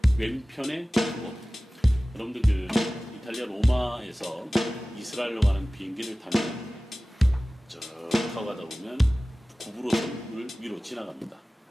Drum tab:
HH |x-xx-xx-xx-x|x-xx-xx-xx-x|x-xx-xx-xx-x|
SD |---o-----o--|---o-----o--|---o-----o--|
BD |o-----o-o---|o-----o-----|o-----o-----|